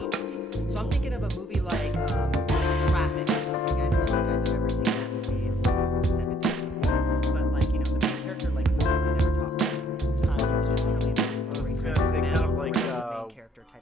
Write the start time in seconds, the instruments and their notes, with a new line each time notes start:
Already playing: tine electric piano G3 D4 E4 F4 A4 A#4 C5
0.12 cross-stick, closed hi-hat
0.52 fingered electric bass A1, closed hi-hat
0.76 closed hi-hat
0.91 fingered electric bass A#1, kick, closed hi-hat
1.18 fingered electric bass A1
1.30 closed hi-hat
1.54 fingered electric bass G1, kick, closed hi-hat
1.70 fingered electric bass G1, tine electric piano F4 D5, snare, closed hi-hat
1.94 tine electric piano A4 F5, high tom
2.08 tine electric piano G5, closed hi-hat, mid tom
2.12 fingered electric bass C2, tine electric piano A#4
2.34 tine electric piano F4 D5, closed hi-hat, floor tom
2.48 fingered electric bass D2, tine electric piano D3 D4 E4, kick, closed hi-hat, crash
2.54 tine electric piano F4 A#4
2.62 tine electric piano C5
2.88 kick, closed hi-hat
3.15 muted fingered electric bass stroke
3.27 tine electric piano A4 F5, snare, closed hi-hat
3.54 tine electric piano F4 D5
3.67 fingered electric bass C2, closed hi-hat
3.92 tine electric piano E4 C5, kick
4.06 fingered electric bass A1, tine electric piano A2 A3 C4, closed hi-hat
4.11 tine electric piano G4 B4
4.46 closed hi-hat
4.69 closed hi-hat
4.85 snare, closed hi-hat
5.24 closed hi-hat
5.28 fingered electric bass F#1
5.64 fingered electric bass E1, tine electric piano E3 B3 F#4 G4, kick, closed hi-hat
5.68 tine electric piano D5
6.04 kick, closed hi-hat
6.31 muted fingered electric bass stroke
6.43 snare, closed hi-hat
6.70 muted fingered electric bass stroke
6.81 fingered electric bass C2, tine electric piano C3 A#3 D4, kick, closed hi-hat
6.87 tine electric piano D#4 C5
7.23 closed hi-hat
7.61 kick, closed hi-hat
7.85 closed hi-hat
8.01 snare, closed hi-hat
8.40 fingered electric bass C2, closed hi-hat
8.66 kick
8.79 fingered electric bass D2, tine electric piano D3 A3 E4, kick, closed hi-hat
8.84 tine electric piano F4 C5
9.19 kick, closed hi-hat
9.46 muted fingered electric bass stroke
9.59 snare, closed hi-hat
10.00 fingered electric bass C2, closed hi-hat
10.23 kick
10.36 tine electric piano A2 A3 C4, closed hi-hat
10.41 fingered electric bass A1, tine electric piano G4 B4
10.77 closed hi-hat
11.01 closed hi-hat
11.16 snare, closed hi-hat
11.55 closed hi-hat
11.59 fingered electric bass F#1
11.96 fingered electric bass E1, tine electric piano E3 B3 F#4 G4 D5, kick, closed hi-hat
12.35 kick, closed hi-hat
12.62 muted fingered electric bass stroke
12.74 snare, closed hi-hat